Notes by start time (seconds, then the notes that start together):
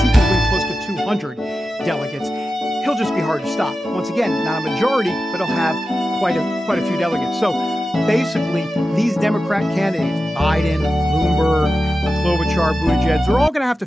Already playing: A1 E3 A3 D4 F#4 G5
0.14 A3 D4 E4 F#4 A5, kick, closed hi-hat
0.56 A3 D4 F#4
0.97 A3 D4 F#4 F#5
1.37 A3 D4 F#4 E5
1.79 A3 D4 F#4 D5
2.20 A3 D4 F#4 F#5
2.61 A3 D4 F#4
3.02 A3 C#4 E4 E5
3.42 A3 C#4 E4 D5
3.83 A3 C#4 E4 C#5
4.24 A3 C#4 E4 A5
4.66 A3 C#4 E4 G5
5.06 A3 C#4 E4 A5
5.48 G3 B3 E4
5.89 G3 B3 E4 F#5
6.30 G3 B3 E4 E5
6.70 G3 B3 E4 D5
7.11 G3 B3 E4 F#5
7.53 G3 B3 E4
7.94 E3 A3 C#4 E5
8.35 E3 A3 C#4 D5
8.76 E3 A3 C#4 C#5
9.16 E3 A3 C#4 C#5
9.58 E3 A3 C#4 E5
9.98 E3 A3 C#4 D5
10.39 D2 F#3 A3 D4
10.80 F#3 A3 D4 F#5
11.21 D2 F#3 A3 D4
11.62 F#3 A3 D4 G5
12.02 F#3 A3 D4
12.06 A5
12.44 F#3 A3 D4
12.86 B1 F#3 B3 D4 F#5
13.27 F#3 B3 D4 G5